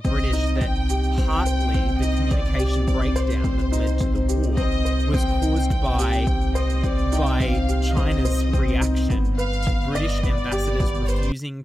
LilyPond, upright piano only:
\new Staff \with { instrumentName = "Upright piano" } { \time 4/4 \key c \minor \tempo 4 = 106 c'8 ees'8 c'8 g'8 c'8 c''8 c'8 ees'8 | c'8 g'8 c'8 c''8 c'8 ees'8 c'8 g'8 | c'8 c''8 c'8 ees'8 c'8 g'8 c'8 c''8 | c'8 ees'8 c'8 g'8 c'8 c''8 c'8 ees'8 |
b8 b'8 b8 d''8 b8 g'8 b8 b'8 | }